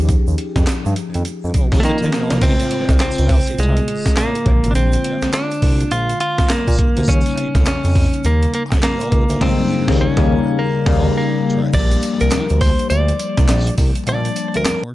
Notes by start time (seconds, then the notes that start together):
Already playing: D#2 F3 C#4 D#4 G4
0.09 kick, closed hi-hat, shaker
0.27 D#2, shaker
0.38 closed hi-hat
0.56 F2, kick, snare, closed hi-hat, shaker
0.67 snare, clap, closed hi-hat, shaker
0.86 G2, shaker
0.96 closed hi-hat, shaker
1.14 F2, closed hi-hat, shaker
1.25 closed hi-hat, shaker
1.44 F2, shaker
1.54 F3 C#4 D#4 F4, kick, closed hi-hat, shaker
1.72 D#2, kick, snare, closed hi-hat, shaker
1.80 A3, snare, closed hi-hat
1.84 D#3 A#3, shaker
2.03 D#2, shaker
2.12 snare, closed hi-hat, shaker
2.30 C2, snare, closed hi-hat, shaker
2.40 C#2 C#3 G#3 C4 F4, kick, closed hi-hat, crash, shaker
2.60 closed hi-hat, shaker
2.71 closed hi-hat
2.89 C2, kick, snare, closed hi-hat, shaker
3.00 C#2 C4, snare, clap, closed hi-hat, shaker
3.18 C#2, closed hi-hat, shaker
3.29 kick, open hi-hat
3.47 closed hi-hat, shaker
3.58 C2 G#3, closed hi-hat, shaker
3.77 closed hi-hat, shaker
3.88 closed hi-hat
4.06 kick, snare, closed hi-hat, shaker
4.17 A#3, snare, clap, closed hi-hat, shaker
4.35 closed hi-hat, shaker
4.45 A#1 D3 G#3 A#3 F4, kick, closed hi-hat
4.64 A1, closed hi-hat, shaker
4.71 D4
4.75 A#1 C4, closed hi-hat, shaker
4.92 closed hi-hat, shaker
5.04 closed hi-hat
5.22 C2, snare, closed hi-hat, shaker
5.33 D4, snare, clap, closed hi-hat, shaker
5.51 closed hi-hat, shaker
5.62 C2, kick, open hi-hat
5.80 closed hi-hat, shaker
5.91 A#1 F4, closed hi-hat, shaker
6.09 closed hi-hat, shaker
6.20 F4, closed hi-hat
6.38 kick, snare, closed hi-hat, shaker
6.49 A#3, snare, clap, closed hi-hat, shaker
6.68 A#2, kick, closed hi-hat, shaker
6.78 kick, closed hi-hat
6.97 D2, closed hi-hat, shaker
7.08 D#2 C#3 G3 A#3 C#4 D#4, kick, closed hi-hat, shaker
7.26 closed hi-hat, shaker
7.38 closed hi-hat
7.55 C#2, kick, snare, closed hi-hat, shaker
7.66 F2 C#4, snare, clap, closed hi-hat, shaker
7.84 F2, closed hi-hat, shaker
7.95 kick, open hi-hat
8.13 closed hi-hat, shaker
8.24 D#2 A#3, closed hi-hat, shaker
8.42 closed hi-hat, shaker
8.54 A#3, closed hi-hat
8.71 kick, snare, closed hi-hat, shaker
8.82 A#3, snare, clap, closed hi-hat, shaker
9.00 closed hi-hat, shaker
9.12 C#2, kick, closed hi-hat
9.29 D2, closed hi-hat, shaker
9.40 D#2 C#3 G3 A#3 C4 D#4, kick, snare, crash
9.88 D#2 C#3 G3 A#3 D#4, kick, snare
10.01 C#4
10.17 D#2 C#3 G3 A#3 D#4, kick, snare
10.59 A#3
10.86 D#2 C#3 G3 A#3 D#4, kick, snare, crash
11.18 A#3
11.73 A#1 F3 G3 A#3 D4 G4 D5, kick, closed hi-hat, crash, shaker
11.91 closed hi-hat, shaker
12.02 closed hi-hat, tambourine, shaker
12.20 C2 A#4, closed hi-hat, shaker
12.31 D2, snare, clap, closed hi-hat, tambourine, shaker
12.49 D2, closed hi-hat, shaker
12.61 C5, kick, open hi-hat, tambourine
12.79 closed hi-hat, shaker
12.90 D2 D5, closed hi-hat, tambourine, shaker
13.08 closed hi-hat, shaker
13.19 closed hi-hat, tambourine, shaker
13.37 C2, kick, snare, closed hi-hat, shaker
13.48 A#1, snare, clap, closed hi-hat, tambourine, shaker
13.67 closed hi-hat, shaker
13.78 C2, kick, open hi-hat, tambourine
13.95 closed hi-hat, shaker
14.06 A#1 F3 G3 A#3 D4 D5 A5, closed hi-hat, shaker
14.25 closed hi-hat, shaker
14.36 closed hi-hat, tambourine, shaker
14.54 D2 A#4, closed hi-hat, shaker
14.65 C2, snare, clap, closed hi-hat, tambourine, shaker